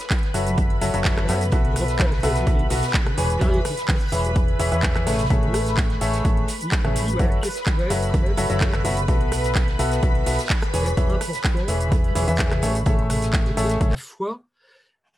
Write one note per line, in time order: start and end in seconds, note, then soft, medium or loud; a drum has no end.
0.00 7.18 B4 medium
0.00 7.18 B5 medium
0.00 snare medium
0.00 cabasa soft
0.10 kick loud
0.10 snare loud
0.10 clap loud
0.10 closed hi-hat medium
0.10 cabasa soft
0.23 snare soft
0.23 closed hi-hat soft
0.34 0.79 F#1 medium
0.34 0.79 F#3 medium
0.34 0.79 F#4 medium
0.34 0.79 A4 medium
0.34 0.79 C#5 medium
0.34 0.79 E5 medium
0.34 closed hi-hat medium
0.34 open hi-hat loud
0.34 cabasa medium
0.47 closed hi-hat medium
0.47 cabasa soft
0.58 kick loud
0.58 closed hi-hat medium
0.58 cabasa soft
0.70 closed hi-hat soft
0.81 0.91 F#1 loud
0.81 0.92 F#3 loud
0.81 0.92 F#4 medium
0.81 0.92 A4 medium
0.81 0.92 C#5 medium
0.81 0.92 E5 loud
0.81 closed hi-hat medium
0.81 open hi-hat loud
0.81 cabasa medium
0.94 1.27 F#1 medium
0.94 1.26 F#3 medium
0.94 1.26 F#4 medium
0.94 1.26 A4 medium
0.94 1.26 C#5 medium
0.94 1.26 E5 loud
0.94 closed hi-hat medium
0.94 cabasa soft
1.05 kick loud
1.05 snare loud
1.05 clap loud
1.05 closed hi-hat medium
1.05 closed hi-hat loud
1.05 cabasa soft
1.17 cross-stick medium
1.17 snare soft
1.17 clap soft
1.17 closed hi-hat soft
1.28 1.50 F#2 loud
1.28 1.41 B3 medium
1.28 1.41 F#4 medium
1.28 1.41 A4 medium
1.28 1.41 C#5 medium
1.28 1.41 E5 loud
1.28 closed hi-hat medium
1.28 open hi-hat loud
1.28 cabasa medium
1.41 closed hi-hat medium
1.41 cabasa soft
1.52 2.21 B1 medium
1.52 2.21 B3 medium
1.52 2.21 F#4 medium
1.52 2.21 A4 medium
1.52 2.21 B4 medium
1.52 2.21 E5 loud
1.52 kick loud
1.52 closed hi-hat medium
1.52 cabasa soft
1.65 closed hi-hat soft
1.76 cross-stick medium
1.76 closed hi-hat medium
1.76 open hi-hat loud
1.76 cabasa medium
1.88 snare soft
1.88 closed hi-hat medium
1.88 cabasa soft
1.99 kick loud
1.99 snare loud
1.99 clap loud
1.99 closed hi-hat medium
1.99 cabasa soft
2.12 snare medium
2.12 closed hi-hat soft
2.23 2.45 B1 medium
2.23 2.44 B3 loud
2.23 2.44 F#4 medium
2.23 2.44 A4 medium
2.23 2.44 B4 medium
2.23 2.44 E5 loud
2.23 closed hi-hat medium
2.23 open hi-hat loud
2.23 cabasa medium
2.36 snare medium
2.36 closed hi-hat medium
2.36 cabasa soft
2.47 2.68 B1 loud
2.47 2.68 B3 medium
2.47 2.68 F#4 medium
2.47 2.68 A4 medium
2.47 2.68 B4 medium
2.47 2.68 E5 medium
2.47 kick loud
2.47 closed hi-hat medium
2.47 cabasa soft
2.59 closed hi-hat soft
2.70 2.80 B1 loud
2.70 2.83 B3 medium
2.70 2.83 F#4 medium
2.70 2.83 A4 medium
2.70 2.83 B4 medium
2.70 2.83 E5 medium
2.70 snare medium
2.70 closed hi-hat medium
2.70 open hi-hat loud
2.70 cabasa medium
2.76 snare medium
2.76 closed hi-hat medium
2.82 snare medium
2.82 closed hi-hat medium
2.82 cabasa soft
2.88 snare medium
2.88 closed hi-hat medium
2.94 kick loud
2.94 snare loud
2.94 clap loud
2.94 closed hi-hat medium
2.94 cabasa soft
3.06 cross-stick medium
3.06 closed hi-hat soft
3.17 3.39 E1 loud
3.17 3.37 E3 medium
3.17 3.37 G#4 medium
3.17 3.37 B4 medium
3.17 3.37 C#5 medium
3.17 3.37 G#5 loud
3.17 closed hi-hat medium
3.17 open hi-hat loud
3.17 cabasa medium
3.30 closed hi-hat medium
3.30 cabasa soft
3.41 3.61 E3 medium
3.41 3.61 G#4 medium
3.41 3.61 B4 medium
3.41 3.61 C#5 medium
3.41 3.61 E5 loud
3.41 kick loud
3.41 closed hi-hat medium
3.41 cabasa soft
3.54 closed hi-hat soft
3.65 cross-stick medium
3.65 closed hi-hat medium
3.65 open hi-hat loud
3.65 cabasa medium
3.77 snare medium
3.77 closed hi-hat medium
3.77 cabasa soft
3.88 kick loud
3.88 snare loud
3.88 clap loud
3.88 closed hi-hat medium
3.88 cabasa soft
4.01 snare soft
4.01 closed hi-hat soft
4.12 4.57 E1 loud
4.12 4.57 E3 medium
4.12 4.57 G#4 medium
4.12 4.57 B4 medium
4.12 4.57 C#5 medium
4.12 4.57 E5 medium
4.12 closed hi-hat medium
4.12 open hi-hat loud
4.12 cabasa medium
4.25 closed hi-hat medium
4.25 cabasa soft
4.36 kick loud
4.36 closed hi-hat medium
4.36 cabasa soft
4.48 closed hi-hat soft
4.59 4.69 E1 loud
4.59 4.70 E3 loud
4.59 4.70 G#4 medium
4.59 4.70 B4 medium
4.59 4.70 C#5 medium
4.59 4.70 E5 loud
4.59 closed hi-hat medium
4.59 open hi-hat loud
4.59 cabasa medium
4.72 5.05 E2 loud
4.72 5.04 E3 loud
4.72 5.04 G#4 medium
4.72 5.04 B4 medium
4.72 5.04 C#5 medium
4.72 5.04 E5 loud
4.72 closed hi-hat medium
4.72 cabasa soft
4.83 kick loud
4.83 snare loud
4.83 clap loud
4.83 closed hi-hat medium
4.83 cabasa soft
4.95 cross-stick medium
4.95 snare soft
4.95 clap soft
4.95 closed hi-hat soft
5.06 5.28 A1 loud
5.06 5.19 A3 medium
5.06 5.19 G#4 medium
5.06 5.19 A4 medium
5.06 5.19 C#5 medium
5.06 5.19 E5 loud
5.06 snare medium
5.06 closed hi-hat medium
5.06 open hi-hat loud
5.06 cabasa medium
5.12 snare medium
5.12 closed hi-hat medium
5.18 snare medium
5.18 closed hi-hat medium
5.18 cabasa soft
5.25 snare medium
5.25 closed hi-hat medium
5.30 5.99 A1 medium
5.30 5.99 A3 medium
5.30 5.99 G#4 medium
5.30 5.99 A4 medium
5.30 5.99 C#5 medium
5.30 5.99 E5 medium
5.30 kick loud
5.30 closed hi-hat medium
5.30 cabasa soft
5.43 closed hi-hat soft
5.54 cross-stick medium
5.54 closed hi-hat medium
5.54 open hi-hat loud
5.54 cabasa medium
5.66 snare soft
5.66 closed hi-hat soft
5.66 cabasa soft
5.77 kick loud
5.77 snare loud
5.77 clap loud
5.77 closed hi-hat medium
5.77 cabasa soft
5.90 snare medium
5.90 closed hi-hat soft
6.01 6.23 A1 medium
6.01 6.22 A3 loud
6.01 6.22 G#4 medium
6.01 6.22 A4 medium
6.01 6.22 C#5 medium
6.01 6.22 E5 loud
6.01 closed hi-hat medium
6.01 open hi-hat loud
6.01 cabasa medium
6.13 snare medium
6.13 closed hi-hat medium
6.13 cabasa soft
6.25 6.44 A1 loud
6.25 6.46 A3 medium
6.25 6.46 G#4 medium
6.25 6.46 A4 medium
6.25 6.46 C#5 medium
6.25 6.46 E5 medium
6.25 kick loud
6.25 closed hi-hat soft
6.25 closed hi-hat medium
6.25 cabasa soft
6.37 closed hi-hat soft
6.48 snare medium
6.48 closed hi-hat medium
6.48 open hi-hat loud
6.48 cabasa medium
6.61 closed hi-hat soft
6.61 cabasa soft
6.72 kick loud
6.72 snare loud
6.72 clap loud
6.72 closed hi-hat loud
6.72 closed hi-hat medium
6.72 cabasa soft
6.84 7.17 A1 loud
6.84 7.03 A3 medium
6.84 7.03 G#4 medium
6.84 7.03 A4 medium
6.84 7.03 C#5 medium
6.84 7.03 E5 medium
6.84 cross-stick medium
6.84 closed hi-hat soft
6.96 closed hi-hat medium
6.96 open hi-hat loud
6.96 cabasa medium
7.08 closed hi-hat medium
7.08 cabasa soft
7.19 7.39 F#3 medium
7.19 7.39 F#4 medium
7.19 7.39 A4 medium
7.19 13.95 B4 medium
7.19 7.39 C#5 medium
7.19 7.39 E5 medium
7.19 13.95 B5 loud
7.19 kick loud
7.19 closed hi-hat medium
7.19 cabasa soft
7.32 closed hi-hat soft
7.43 cross-stick medium
7.43 closed hi-hat medium
7.43 open hi-hat loud
7.43 cabasa medium
7.55 snare medium
7.55 closed hi-hat soft
7.55 cabasa soft
7.66 kick loud
7.66 snare loud
7.66 clap loud
7.66 closed hi-hat medium
7.66 cabasa soft
7.79 snare soft
7.79 closed hi-hat soft
7.90 8.35 F#1 loud
7.90 8.35 F#3 medium
7.90 8.35 F#4 medium
7.90 8.35 A4 medium
7.90 8.35 C#5 medium
7.90 8.35 E5 medium
7.90 closed hi-hat medium
7.90 open hi-hat loud
7.90 cabasa medium
8.03 closed hi-hat medium
8.03 cabasa soft
8.14 kick loud
8.14 closed hi-hat medium
8.14 cabasa soft
8.26 closed hi-hat soft
8.37 8.47 F#1 loud
8.37 8.48 F#3 loud
8.37 8.48 F#4 medium
8.37 8.48 A4 medium
8.37 8.48 C#5 medium
8.37 8.48 E5 loud
8.37 closed hi-hat medium
8.37 open hi-hat loud
8.37 cabasa medium
8.50 8.82 F#1 loud
8.50 8.82 F#3 loud
8.50 8.82 F#4 medium
8.50 8.82 A4 medium
8.50 8.82 C#5 medium
8.50 8.82 E5 loud
8.50 closed hi-hat soft
8.50 cabasa soft
8.61 kick loud
8.61 snare loud
8.61 clap loud
8.61 closed hi-hat medium
8.61 cabasa soft
8.73 cross-stick medium
8.73 snare soft
8.73 clap soft
8.73 closed hi-hat soft
8.85 9.06 F#1 loud
8.85 8.97 B3 medium
8.85 8.97 F#4 medium
8.85 8.97 A4 medium
8.85 8.97 C#5 medium
8.85 8.97 E5 loud
8.85 closed hi-hat medium
8.85 open hi-hat loud
8.85 cabasa medium
8.97 closed hi-hat medium
8.97 cabasa soft
9.08 9.77 B1 loud
9.08 9.76 B3 medium
9.08 9.76 F#4 medium
9.08 9.76 A4 medium
9.08 9.76 B4 medium
9.08 9.76 E5 medium
9.08 kick loud
9.08 closed hi-hat medium
9.08 cabasa soft
9.21 closed hi-hat soft
9.32 cross-stick medium
9.32 closed hi-hat medium
9.32 open hi-hat loud
9.32 cabasa medium
9.44 snare soft
9.44 closed hi-hat medium
9.44 cabasa soft
9.55 kick loud
9.55 snare loud
9.55 clap loud
9.55 closed hi-hat medium
9.55 cabasa soft
9.68 snare medium
9.68 closed hi-hat soft
9.79 10.01 B1 loud
9.79 10.00 B3 loud
9.79 10.00 F#4 medium
9.79 10.00 A4 loud
9.79 10.00 B4 medium
9.79 10.00 E5 loud
9.79 closed hi-hat medium
9.79 open hi-hat loud
9.79 cabasa medium
9.91 snare medium
9.91 closed hi-hat soft
9.91 cabasa soft
10.03 10.24 B1 loud
10.03 10.24 B3 medium
10.03 10.24 F#4 medium
10.03 10.24 A4 medium
10.03 10.24 B4 medium
10.03 10.24 E5 medium
10.03 kick loud
10.03 closed hi-hat medium
10.03 cabasa soft
10.15 closed hi-hat soft
10.26 10.36 B1 loud
10.26 10.39 B3 medium
10.26 10.39 F#4 medium
10.26 10.39 A4 medium
10.26 10.39 B4 medium
10.26 10.39 E5 medium
10.26 snare loud
10.26 closed hi-hat medium
10.26 open hi-hat loud
10.26 cabasa medium
10.33 snare medium
10.33 closed hi-hat medium
10.39 snare medium
10.39 closed hi-hat medium
10.39 cabasa soft
10.45 snare medium
10.45 closed hi-hat medium
10.50 kick loud
10.50 snare loud
10.50 clap loud
10.50 closed hi-hat medium
10.50 cabasa soft
10.62 cross-stick medium
10.62 closed hi-hat soft
10.74 10.95 E1 loud
10.74 10.93 E3 medium
10.74 10.93 G#4 medium
10.74 10.93 B4 medium
10.74 10.93 C#5 medium
10.74 10.93 G#5 loud
10.74 closed hi-hat medium
10.74 open hi-hat loud
10.74 cabasa medium
10.86 closed hi-hat medium
10.86 cabasa soft
10.97 11.14 E1 loud
10.97 11.16 E3 medium
10.97 11.16 G#4 medium
10.97 11.16 B4 medium
10.97 11.16 C#5 medium
10.97 11.16 E5 medium
10.97 kick loud
10.97 closed hi-hat medium
10.97 closed hi-hat loud
10.97 cabasa soft
11.10 closed hi-hat soft
11.21 cross-stick medium
11.21 closed hi-hat medium
11.21 open hi-hat loud
11.21 cabasa medium
11.33 snare medium
11.33 closed hi-hat medium
11.33 cabasa soft
11.43 kick loud
11.43 snare loud
11.43 clap loud
11.43 closed hi-hat medium
11.43 cabasa soft
11.57 snare soft
11.57 closed hi-hat soft
11.68 12.13 E1 loud
11.68 12.13 E3 medium
11.68 12.13 G#4 medium
11.68 12.13 B4 medium
11.68 12.13 C#5 medium
11.68 12.13 E5 medium
11.68 closed hi-hat medium
11.68 open hi-hat loud
11.68 cabasa medium
11.81 closed hi-hat medium
11.81 cabasa soft
11.92 kick loud
11.92 closed hi-hat medium
11.92 cabasa soft
12.04 closed hi-hat soft
12.15 12.25 E1 loud
12.15 12.26 E3 loud
12.15 12.26 G#4 medium
12.15 12.26 B4 medium
12.15 12.26 C#5 medium
12.15 12.26 E5 loud
12.15 closed hi-hat medium
12.15 open hi-hat loud
12.15 cabasa medium
12.28 12.60 E2 loud
12.28 12.60 E3 loud
12.28 12.60 G#4 medium
12.28 12.60 B4 medium
12.28 12.60 C#5 medium
12.28 12.60 E5 loud
12.28 closed hi-hat medium
12.28 cabasa soft
12.38 kick loud
12.38 snare loud
12.38 clap loud
12.38 closed hi-hat medium
12.38 cabasa soft
12.51 cross-stick medium
12.51 snare soft
12.51 clap soft
12.51 closed hi-hat soft
12.62 12.84 A1 loud
12.62 12.75 A3 medium
12.62 12.75 G#4 medium
12.62 12.75 A4 medium
12.62 12.75 C#5 medium
12.62 12.75 E5 loud
12.62 closed hi-hat medium
12.62 open hi-hat loud
12.62 cabasa medium
12.75 closed hi-hat medium
12.75 cabasa medium
12.86 13.54 A3 medium
12.86 13.54 G#4 medium
12.86 13.54 A4 medium
12.86 13.54 C#5 medium
12.86 13.54 E5 loud
12.86 kick loud
12.86 closed hi-hat medium
12.86 cabasa soft
12.99 closed hi-hat soft
13.10 cross-stick medium
13.10 closed hi-hat medium
13.10 open hi-hat loud
13.10 cabasa medium
13.22 snare medium
13.22 closed hi-hat medium
13.22 cabasa soft
13.33 kick loud
13.33 snare loud
13.33 clap loud
13.33 closed hi-hat medium
13.33 cabasa soft
13.46 snare medium
13.46 closed hi-hat soft
13.57 13.78 A1 loud
13.57 13.78 A3 loud
13.57 13.78 G#4 medium
13.57 13.78 A4 medium
13.57 13.78 C#5 medium
13.57 13.78 E5 loud
13.57 closed hi-hat medium
13.57 open hi-hat loud
13.57 cabasa medium
13.69 snare medium
13.69 closed hi-hat medium
13.69 cabasa soft
13.81 13.95 A1 medium
13.81 13.95 G#4 medium
13.81 13.95 A4 medium
13.81 13.95 C#5 medium
13.81 13.95 E5 medium
13.81 kick loud
13.81 closed hi-hat medium
13.81 cabasa soft